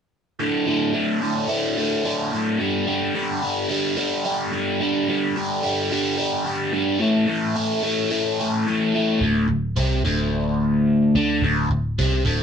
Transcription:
0.39 0.65 D2 medium
0.39 0.66 A2 medium
0.39 0.66 D3 medium
0.66 0.93 D2 medium
0.66 0.93 A2 medium
0.66 0.93 D3 medium
0.94 1.20 D2 medium
0.94 1.21 A2 medium
0.94 1.21 D3 medium
1.21 1.47 D2 medium
1.21 1.48 A2 medium
1.21 1.49 D3 medium
1.49 1.76 D2 medium
1.49 1.77 A2 medium
1.49 1.78 D3 medium
1.77 2.03 D2 medium
1.77 2.03 A2 medium
1.77 2.03 D3 medium
2.04 2.30 D2 medium
2.04 2.30 A2 medium
2.04 2.31 D3 medium
2.31 2.58 D2 medium
2.31 2.58 A2 medium
2.31 2.58 D3 medium
2.59 2.86 G2 medium
2.59 2.86 D3 medium
2.59 2.87 G3 medium
2.86 3.14 G2 medium
2.86 3.14 D3 medium
2.86 3.15 G3 medium
3.14 3.41 G2 medium
3.14 3.41 D3 medium
3.14 3.42 G3 medium
3.42 3.68 G2 medium
3.42 3.68 D3 medium
3.42 3.69 G3 medium
3.69 3.96 G2 medium
3.69 3.96 D3 medium
3.69 3.98 G3 medium
3.97 4.23 G2 medium
3.97 4.24 D3 medium
3.97 4.25 G3 medium
4.25 4.51 G2 medium
4.25 4.51 D3 medium
4.25 4.53 G3 medium
4.52 4.79 G2 medium
4.52 4.80 D3 medium
4.52 4.81 G3 medium
4.80 5.07 G2 medium
4.80 5.08 D3 medium
4.80 5.09 G3 medium
5.08 5.34 G2 medium
5.08 5.35 D3 medium
5.08 5.36 G3 medium
5.35 5.62 G2 medium
5.35 5.62 D3 medium
5.35 5.63 G3 medium
5.63 5.90 G2 medium
5.63 5.91 D3 medium
5.63 5.91 G3 medium
5.91 6.16 G2 medium
5.91 6.17 D3 medium
5.91 6.17 G3 medium
6.17 6.44 G2 medium
6.17 6.45 D3 medium
6.17 6.45 G3 medium
6.45 6.72 G2 medium
6.45 6.72 D3 medium
6.45 6.73 G3 medium
6.73 6.99 G2 medium
6.73 7.00 D3 medium
6.73 7.00 G3 medium
7.00 7.26 A2 medium
7.00 7.27 E3 medium
7.00 7.28 A3 medium
7.28 7.54 A2 medium
7.28 7.55 E3 medium
7.28 7.55 A3 medium
7.55 7.82 A2 medium
7.55 7.82 E3 medium
7.55 7.83 A3 loud
7.83 8.09 A2 medium
7.83 8.10 E3 medium
7.83 8.11 A3 medium
8.10 8.38 A2 medium
8.10 8.39 E3 medium
8.10 8.39 A3 medium
8.40 8.65 A2 medium
8.40 8.66 E3 medium
8.40 8.66 A3 medium
8.66 8.93 A2 medium
8.66 8.94 E3 medium
8.66 8.94 A3 medium
8.94 9.20 A2 medium
8.94 9.21 E3 medium
8.94 9.21 A3 medium
9.21 9.47 D1 medium
9.21 9.47 D2 medium
9.49 9.75 D1 medium
9.49 9.71 D2 medium
9.77 10.03 C2 medium
9.77 10.04 C3 medium
10.04 11.11 D1 medium
10.04 11.14 D2 medium
11.15 11.41 D2 medium
11.15 11.42 D3 loud
11.42 11.68 D1 medium
11.42 11.70 D2 medium
11.70 11.96 D1 medium
11.70 11.93 D2 medium
11.99 12.24 C2 medium
11.99 12.25 C3 loud
12.26 12.43 D1 medium
12.26 12.43 D2 medium

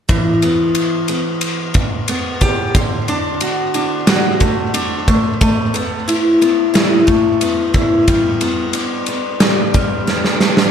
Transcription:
0.09 1.75 E3 medium
0.09 kick medium
0.09 ride medium
0.42 1.08 B3 medium
0.42 ride medium
0.75 ride medium
1.08 2.08 B3 soft
1.08 ride medium
1.41 ride medium
1.74 kick medium
1.74 ride medium
2.08 2.75 B3 medium
2.08 ride medium
2.41 2.75 G4 medium
2.41 kick medium
2.41 ride medium
2.75 4.42 D3 medium
2.75 kick medium
2.75 ride medium
3.08 3.74 D4 medium
3.08 ride soft
3.41 4.06 F#4 medium
3.41 ride medium
3.74 4.73 D4 medium
3.74 ride medium
4.07 5.08 F#4 medium
4.07 snare loud
4.07 ride medium
4.40 5.07 A3 medium
4.40 kick medium
4.40 ride medium
4.74 5.08 D4 medium
4.74 ride medium
5.08 5.40 A3 medium
5.08 kick medium
5.08 ride soft
5.41 7.06 A3 medium
5.41 kick loud
5.41 ride medium
5.74 6.41 B3 medium
5.74 ride medium
6.08 6.72 E4 medium
6.08 ride medium
6.42 7.42 B3 soft
6.42 ride soft
6.74 7.73 E4 medium
6.74 snare medium
6.74 ride medium
7.07 8.07 A3 medium
7.07 kick medium
7.07 ride soft
7.41 8.41 B3 medium
7.41 ride medium
7.74 8.07 E4 medium
7.74 kick medium
7.74 ride soft
8.08 9.74 G3 medium
8.08 kick medium
8.08 ride medium
8.41 9.07 B3 medium
8.41 ride medium
8.73 9.40 D4 medium
8.73 ride medium
9.06 10.06 B3 soft
9.06 ride medium
9.40 10.40 D4 medium
9.40 snare loud
9.40 ride medium
9.74 10.70 G3 medium
9.74 kick medium
9.74 ride soft
10.07 10.70 B3 medium
10.07 snare soft
10.24 snare medium
10.40 10.70 D4 medium
10.40 snare medium
10.57 snare medium

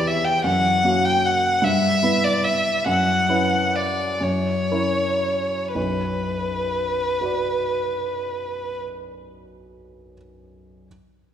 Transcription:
0.00 0.46 E2 soft
0.00 0.40 B3 soft
0.00 0.40 E4 soft
0.00 0.41 G4 soft
0.07 0.26 E5 medium
0.24 0.44 G5 medium
0.44 0.82 F#2 soft
0.44 1.06 F#5 medium
0.84 1.59 A#3 soft
0.84 1.59 C#4 soft
0.84 1.59 F#4 soft
1.05 1.27 G5 medium
1.26 1.65 F#5 medium
1.62 2.01 G2 soft
1.62 2.25 E5 medium
2.03 2.82 B3 soft
2.03 2.82 E4 soft
2.03 2.82 B4 soft
2.24 2.45 D5 medium
2.44 2.86 E5 medium
2.86 3.28 F#2 soft
2.86 3.77 F#5 medium
3.29 4.17 C#4 soft
3.29 4.17 E4 soft
3.29 4.17 B4 soft
3.76 4.24 D5 medium
4.21 4.69 F#2 soft
4.21 5.73 C#5 medium
4.71 5.72 C#4 soft
4.71 5.72 E4 soft
4.71 5.72 A#4 soft
5.74 8.82 B1 soft
5.74 8.82 F#2 soft
5.74 8.81 B4 soft
7.21 10.13 F#4 soft
7.21 10.14 B4 soft
7.25 10.15 D5 soft

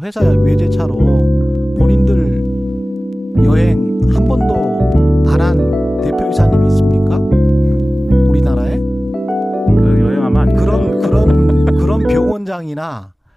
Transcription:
0.19 0.92 G1 medium
0.19 0.99 A3 medium
0.19 0.99 D4 medium
0.19 0.99 F#4 medium
0.19 1.00 G4 medium
0.19 1.00 B4 medium
0.99 1.40 C#2 medium
0.99 1.78 G#3 medium
0.99 1.78 C#4 medium
0.99 1.78 D#4 medium
0.99 1.79 F4 soft
0.99 1.08 A#4 medium
1.07 1.82 C5 medium
1.40 1.75 C2 medium
1.77 2.19 C2 medium
1.77 3.32 G3 medium
1.77 3.33 C4 medium
1.77 3.33 D4 soft
1.77 3.34 E4 medium
1.77 3.34 B4 medium
2.19 2.76 B1 medium
3.35 3.72 A1 medium
3.35 4.90 G3 medium
3.35 4.91 B3 medium
3.35 3.45 C4 soft
3.35 4.91 E4 medium
3.35 4.15 A4 medium
3.43 4.93 D4 medium
4.02 4.50 B1 medium
4.16 4.40 G4 soft
4.16 4.39 E5 medium
4.41 4.54 A4 soft
4.41 4.54 F#5 medium
4.54 4.79 G4 medium
4.54 4.79 E5 medium
4.54 muted fingered electric bass stroke soft
4.80 4.93 B1 medium
4.80 5.18 F#4 soft
4.80 5.17 D5 medium
4.92 5.74 D2 medium
4.92 5.01 F3 soft
4.92 6.48 B3 medium
4.92 5.33 D4 medium
4.92 5.33 E4 medium
4.96 6.51 F#3 medium
4.96 5.34 A4 medium
5.34 5.58 D4 soft
5.34 5.58 B4 medium
5.59 5.73 F#4 soft
5.59 5.72 D5 medium
5.73 6.09 B1 medium
5.73 5.97 E5 medium
5.99 6.12 F#4 soft
5.99 6.12 D5 soft
6.13 6.37 A4 soft
6.13 6.37 F#5 medium
6.38 6.51 G#1 medium
6.38 6.75 E5 medium
6.51 7.23 G1 medium
6.51 7.30 G3 medium
6.51 7.31 B3 medium
6.51 7.31 D4 medium
6.51 7.31 F#4 medium
6.51 7.32 A4 medium
7.31 7.71 C#2 medium
7.31 8.10 G#3 medium
7.31 8.10 C#4 medium
7.31 8.10 D#4 medium
7.31 8.10 F4 medium
7.31 8.11 C5 medium
7.71 8.06 C2 medium
8.08 8.50 C2 medium
8.08 9.64 G3 medium
8.08 9.64 C4 medium
8.08 9.65 D4 medium
8.08 9.65 E4 soft
8.08 8.88 B4 medium
8.50 9.08 B1 medium
9.14 9.28 G4 soft
9.14 9.28 E5 soft
9.28 9.53 A4 soft
9.28 9.52 F#5 medium
9.54 9.91 F#4 soft
9.54 9.91 D5 soft
9.67 10.03 A1 medium
9.67 11.22 G3 medium
9.67 11.22 B3 medium
9.67 10.46 D4 medium
9.67 10.46 E4 medium
9.67 9.77 G#4 medium
9.77 10.50 A4 medium
10.33 10.81 B1 medium
10.47 10.71 G4 soft
10.47 10.71 E5 medium
10.73 10.86 F#4 medium
10.73 10.86 D5 medium
10.86 11.11 D4 medium
10.86 11.10 B4 medium
10.86 muted fingered electric bass stroke soft
11.12 11.25 B1 medium
11.12 11.27 A4 medium
11.24 12.05 D2 medium
11.24 11.33 F3 soft
11.24 12.05 B3 medium
11.24 12.33 D4 medium
11.24 12.33 E4 medium
11.24 12.33 A4 medium
11.31 12.33 F#3 medium
12.05 12.33 B1 medium
12.05 12.33 B3 medium
12.05 12.33 B4 medium

